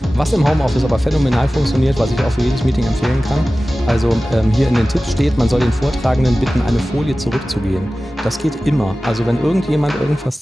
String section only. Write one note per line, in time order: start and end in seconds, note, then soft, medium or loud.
0.04 1.73 C#3 medium
0.04 5.14 F3 medium
0.04 6.85 G#3 medium
0.04 1.73 A#3 medium
0.04 5.14 F4 medium
1.75 3.45 C3 medium
1.75 3.45 D#4 medium
3.47 6.86 C#3 medium
3.47 5.16 G#4 medium
5.18 6.88 F#3 medium
5.18 6.88 A#3 medium
5.18 6.88 F#4 medium
6.89 8.59 C#3 medium
6.89 10.27 F3 medium
6.89 10.27 G#3 medium
6.89 8.59 A#3 medium
6.89 10.27 F4 medium
8.61 10.27 C3 medium
8.61 10.27 D#4 medium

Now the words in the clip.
Was im Homeoffice aber phänomenal funktioniert, was ich auch für jedes Meeting empfehlen kann. Also ähm, hier in den Tipps steht, man soll den Vortragenden bitten, eine Folie zurückzugehen. Das geht immer. Also wenn irgendjemand irgendwas